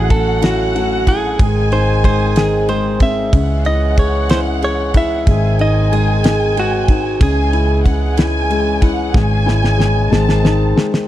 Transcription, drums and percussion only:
0.10 kick, ride
0.42 snare, ride
0.76 ride
1.07 kick, ride
1.39 kick, ride
1.72 ride
2.04 kick, ride
2.36 snare, ride
2.69 ride
3.00 kick, ride
3.33 kick, ride
3.65 ride
3.97 kick, ride
4.29 snare, ride
4.62 ride
4.94 kick, ride
5.27 kick, ride
5.59 ride
5.93 ride
6.24 snare, ride
6.57 ride
6.88 kick, ride
7.21 kick, ride
7.53 ride
7.86 kick, ride
8.17 snare, ride
8.51 ride
8.82 kick, ride
9.14 kick, snare
9.48 snare
9.64 snare
9.80 snare
10.13 snare
10.29 snare
10.45 snare
10.78 snare
10.94 snare

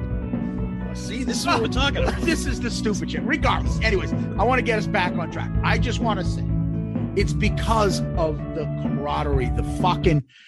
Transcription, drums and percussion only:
0.10 kick, closed hi-hat
0.33 snare, closed hi-hat
0.57 kick, closed hi-hat
0.80 closed hi-hat
1.05 closed hi-hat
1.28 snare, closed hi-hat
1.52 closed hi-hat
1.76 kick, closed hi-hat
1.99 kick, closed hi-hat
2.23 snare, closed hi-hat
2.47 kick, closed hi-hat
2.70 closed hi-hat
2.94 closed hi-hat
3.17 snare, closed hi-hat
3.42 kick, closed hi-hat
3.65 kick, closed hi-hat
3.89 kick, closed hi-hat
4.12 snare, closed hi-hat
4.36 kick, closed hi-hat
4.60 closed hi-hat
4.84 closed hi-hat
5.07 snare, closed hi-hat
5.31 closed hi-hat
5.55 kick, closed hi-hat
5.78 kick, closed hi-hat
6.01 snare, closed hi-hat
6.25 kick, closed hi-hat
6.48 kick, closed hi-hat
6.73 closed hi-hat
6.95 snare, closed hi-hat
7.20 kick, open hi-hat
7.44 kick, closed hi-hat
7.67 kick, closed hi-hat
7.91 snare, closed hi-hat
8.15 kick, closed hi-hat
8.38 closed hi-hat
8.62 closed hi-hat
8.85 snare, closed hi-hat
9.09 closed hi-hat
9.33 kick, closed hi-hat
9.56 kick, closed hi-hat
9.80 snare, closed hi-hat
10.04 kick, closed hi-hat

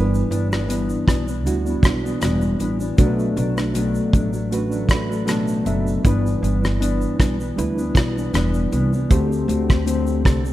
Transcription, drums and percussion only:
0.14 shaker
0.32 closed hi-hat, shaker
0.52 cross-stick, shaker
0.70 closed hi-hat, shaker
0.90 shaker
1.08 kick, cross-stick, closed hi-hat, shaker
1.28 shaker
1.47 closed hi-hat, shaker
1.67 shaker
1.83 kick, cross-stick, closed hi-hat, shaker
2.06 shaker
2.22 cross-stick, closed hi-hat, shaker
2.41 shaker
2.60 closed hi-hat, shaker
2.80 shaker
2.98 kick, closed hi-hat, shaker
3.19 shaker
3.37 closed hi-hat, shaker
3.57 cross-stick, shaker
3.75 closed hi-hat, shaker
3.95 shaker
4.13 kick, closed hi-hat, shaker
4.33 shaker
4.53 closed hi-hat, shaker
4.72 shaker
4.89 kick, cross-stick, closed hi-hat, shaker
5.12 shaker
5.28 cross-stick, closed hi-hat, shaker
5.48 shaker
5.66 closed hi-hat, shaker
5.87 shaker
6.05 kick, closed hi-hat, shaker
6.26 shaker
6.44 closed hi-hat, shaker
6.64 cross-stick, shaker
6.82 closed hi-hat, shaker
7.01 shaker
7.20 kick, cross-stick, closed hi-hat, shaker
7.40 shaker
7.59 closed hi-hat, shaker
7.78 shaker
7.95 kick, cross-stick, closed hi-hat, shaker
8.18 shaker
8.34 cross-stick, closed hi-hat, shaker
8.54 shaker
8.73 closed hi-hat, shaker
8.93 shaker
9.11 kick, closed hi-hat, shaker
9.32 shaker
9.49 closed hi-hat, shaker
9.70 kick, cross-stick, shaker
9.87 closed hi-hat, shaker
10.07 shaker
10.25 kick, cross-stick, closed hi-hat, shaker
10.45 shaker

